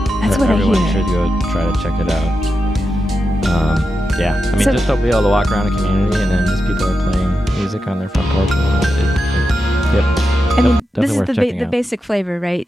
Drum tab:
CC |--------|--------|------x-|--------|
RD |--------|--------|--------|xxxxxxxx|
HH |xxxxxxxx|xxxxxxxx|xxxxxx--|--------|
TB |--------|--------|--------|--x---x-|
SD |--o---o-|--o---o-|--o-----|--o---o-|
BD |o---oo--|o--oo---|o----oo-|o--oo---|